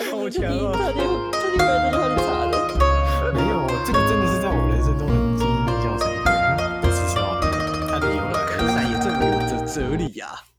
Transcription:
0.38 G#1 G#3
0.73 A#4
0.98 F4 G#4 C5
1.33 D#5
1.56 D#2 D#3 F5
1.93 D#5
2.16 D#2 F4 G#4 C5
2.53 D#5
2.69 D#5
2.75 C#2 C#3
2.80 C#5
3.35 C#4 D#4 F4 A#4
3.68 C5
3.91 G#1 G#3 C#5
4.50 B1 C#4 D#4 F4
5.08 A#1 A#3
5.40 A#4
5.67 F4 A#4 C5 D5
6.01 D#5
6.25 F2 F3 F5
6.58 D#5
6.83 F2 F4 A#4 C5 D5
7.16 D5
7.42 D#2 D#3 D#5
7.52 D#5
7.60 D#5
7.67 D#5
7.74 D#5
7.82 D#5
7.88 D#5
8.02 D#4 G4 A#4 F5
8.34 D#5
8.59 A#1 A#3 G5
8.68 G5
8.78 G5
8.85 G5
8.95 G5
9.01 G5
9.09 G5
9.15 G5
9.20 A#1 D#4 G4 A#4 G5
9.32 G5
9.40 G5
9.79 G#1 G#3

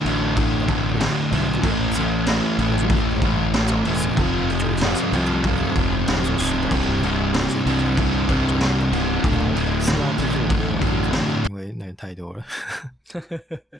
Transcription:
0.05 A1 D2 A2 D3, crash
0.37 D2 A2 D3, kick, crash
0.67 D2 A2 D3, kick, crash
1.00 D2 A2 D3, snare, crash
1.32 B1 D2 A2 D3, crash
1.63 A1 A2 E3 A3, kick, crash
1.95 A2 E3 A3, crash
2.27 A2 E3 A3, snare, crash
2.58 A1 A2 E3 A3, crash
2.90 A2 E3 A3, kick, crash
3.22 A2 E3 A3, kick, crash
3.54 A2 E3 A3, snare, crash
3.85 E1 A2 E3 A3, crash
4.17 F1 F2 C3 F3, kick, crash
4.50 F2 C3 F3, crash
4.81 F2 C3 F3, snare, crash
5.12 C2 F2 C3 F3, crash
5.44 F2 C3 F3, kick, crash
5.76 E1 F2 C3 F3, kick, crash
6.08 D1 F2 C3 F3, snare, crash
6.39 C1 F2 C3 F3, crash
6.71 C1 C2 G2 C3, kick, crash
7.03 C2 G2 C3, crash
7.34 C2 G2 C3, snare, crash
7.66 C2 G2 C3, crash
7.97 C2 G2 C3, kick, crash
8.29 C2 G2 C3, kick, crash
8.61 C2 G2 C3, snare, crash
8.92 C#1 C2 G2 C3, crash
9.24 D1 D2 A2 D3, kick, crash
9.54 D2 A2 D3, crash
9.87 D2 A2 D3, snare, crash
10.18 A1 D2 A2 D3, crash
10.49 D2 A2 D3, kick, crash
10.80 D2 A2 D3, kick, crash
11.11 D2 A2 D3, snare, crash
11.44 D2 A2 D3

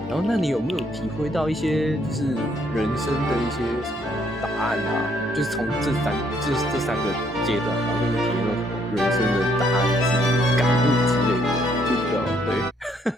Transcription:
Already playing: G1 G2 A#3 D4 A#4
0.00 G3 D4 A#4 F5
0.11 D3 A#3 G4 D5
0.22 G3 D4 A#4 E5
0.32 D3 A#3 G4 D5
0.43 G3 D4 A#4
0.53 D3 A#3 G4 D5
0.64 A1 A2 A3 C#4 E4 A4 D5
0.73 A2 E3 C#4 E4 C#5
0.81 A2
0.86 A2 A3 C#4 A4
0.97 A2 E3 C#4 E4 C#5
1.05 A2 A3 C#4 A4
1.09 A2 C#5
1.18 E3 C#4 E4 C#5
1.28 A2 A3 C#4 A4 A#4
1.35 A2
1.41 A2 E3 C#4 E4 C#5
1.49 A2 A3 C#4 A4
1.59 A2 E3 C#4 E4 C#5
1.67 A2
1.72 A2 A3 C#4 G4 A4
1.82 A2 E3 C#4 E4 C#5
1.90 A2 A4
1.94 A2 A3 C#4
2.04 A2 E3 C#4 E4 C#5
2.12 A2 A3 C#4 A4 A#4
2.20 A2
2.25 A2 E3 C#4 E4 C#5
2.35 D2 D3 F3 A3 D4 F4 A4 D5 F6
2.56 F4 F5
2.77 G4 G5
2.98 A4 A5
3.19 F3 D4 G4 A4 G5
3.41 F4 F5
3.61 G4 G5
3.82 F4 F5
4.02 A1 A2 G3 A3 C#4 E4 A4 C#5 E5 G6
4.86 G3 C#4 A4
5.67 D2 D3 F3 A3 D4 F4 A4 D5 F6
5.90 F4 F5
6.10 G4 G5
6.31 A4 A5
6.52 F3 D4 G4 A4 G5
6.72 F4 F5
6.93 G4 G5
7.13 F4 F5
7.34 A#1 A#2 F3 A#3 D4 A#4 D5
8.16 F3 D4 A#4
8.97 B1 B2 G3 B3 D4 G4 D5 G5 G6
9.18 F#4 F#5
9.39 G3 B3 D4 G4 D5 G5 G6
9.60 B4 B5
9.80 G3 B3 D4 G4 D5 D6 G6
10.00 E5 E6
10.20 D5 D6
10.41 C#5 C#6
10.60 E3 G#3 B3 D4 G#4 B4 D5 B5 E6
11.23 A4 A5
11.43 E3 G#3 B3 D4 G#4 D5 G#5 E6
11.63 B4 B5
11.85 A3 A4 A5
12.04 G#4 G#5
12.25 G1 G2 E3 B3 E4 B4 E5 E6
12.47 G4 G5

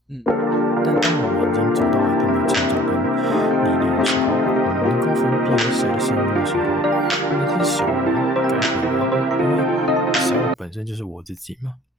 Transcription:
0.26 A#3 D4 F4 G4 A4 A#4 F5
0.47 D4 F4 G4 A#4 A5
0.76 D4 F4 G4 A#4 F5
0.93 A#3 D4 F4 G4 A4 A#4 F5
1.04 D4 F4 G4 A#4 F5, clap
1.23 D4 F4 G4 A#4 F5
1.41 A#3 D4 F4 A4
1.52 D4 F4 G4 A#4 F5
1.71 D4 F4 G4 A#4 F5
1.78 A#3 C4 D4 E4 G4 A#4 E5
1.99 C4 E4 G4 A#4 A5
2.28 C4 E4 G4 A#4 E5
2.45 A#3 C4 D4 E4 G4 A#4 E5
2.49 G4
2.56 C4 E4 G4 A#4 E5, clap
2.75 C4 E4 G4 A#4 E5
3.04 C4 E4 G4 A#4 E5
3.23 C4 E4 G4 A#4 E5
3.30 A3 C4 D#4 F4 A4 D#5
3.34 G4
3.51 C4 D#4 F4 A4 G5
3.80 C4 D#4 F4 A4 D#5
3.97 A3 C4 D#4 F4 A4 D#5
4.01 G4
4.07 C4 D#4 F4 A4 D#5, clap
4.26 C4 D#4 F4 A4 D#5
4.44 A3 C4 D#4 G4
4.56 C4 D#4 G4 A#4 D#5
4.75 C4 D#4 G4 A#4 D#5
4.82 A#3 C4 D#4 F4 G4 A#4 D#5
4.86 G4
5.03 C4 D#4 G4 A#4 G5
5.32 C4 D#4 G4 A#4 D#5
5.49 A#3 C4 D#4 F4 G4 A#4 D#5
5.53 G4
5.59 C4 D#4 G4 A#4 D#5, clap
5.79 C4 D#4 G4 A#4 G5
5.89 C4 D#4 G4 A#4 F5
5.97 C4 D#4 G4 A#4 C5
6.08 C4 D#4 G4 A#4 F5
6.17 C4 D#4 G4 A#4 D#5
6.35 D4 F4 G4 A#4 F5
6.54 D4 F4 G4 A#4 A5
6.65 F4
6.84 D4 F4 G4 A#4 D5 F5
6.92 G5
7.03 D4 F4 G4 A#4 F5
7.11 D4 F4 G4 A#4 F5, clap
7.22 F4
7.30 D4 F4 G4 A#4 F5
7.49 D5
7.60 D4 F4 G4 A#4 D5 F5
7.79 D4 F4 G4 A#4 F5 A#5
7.87 C4 E4 G4 A#4 E5
8.06 C4 E4 G4 A#4 A5
8.17 E4
8.36 C4 E4 G4 A#4 C5 E5
8.44 G5
8.55 C4 E4 G4 A#4 E5
8.63 C4 E4 G4 A#4 E5, clap
8.74 E4
8.82 C4 E4 G4 A#4 E5
9.01 C5
9.12 C4 E4 G4 A#4 C5 E5
9.31 C4 E4 G4 A#4 E5 A#5
9.39 C4 D#4 F4 A4 D#5
9.58 C4 D#4 F4 A4 G5
9.69 F4
9.88 C4 D#4 F4 A4 D#5
9.96 A5
10.07 C4 D#4 F4 A4 D#5
10.15 C4 D#4 F4 A4 D#5 F5, clap
10.26 F4
10.34 C4 D#4 F4 A4 D#5

